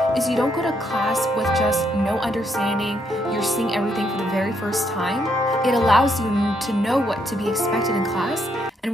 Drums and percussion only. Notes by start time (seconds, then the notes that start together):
0.09 tabla ke
0.23 tabla te
0.37 tabla tin
0.64 tabla na
0.91 tabla na
1.17 tabla na
1.45 tabla na, tabla ge
1.72 tabla ge
1.99 tabla na
2.27 tabla ke
2.40 tabla te
2.54 tabla na
2.81 tabla ke
3.09 tabla te
3.37 tabla te
3.64 tabla tin
3.91 tabla na
4.18 tabla na
4.45 tabla te
4.73 tabla tin
5.00 tabla na
5.27 tabla na
5.55 tabla na
5.81 tabla na, tabla ge
6.09 tabla ge
6.36 tabla na
6.63 tabla te
6.91 tabla na
7.18 tabla ke
7.46 tabla te
7.73 tabla te
8.00 tabla tin
8.28 tabla na
8.55 tabla na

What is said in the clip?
is you don't go to class with just no understanding, you're seeing everything for the very first time. It allows you to know what to be expected in class. And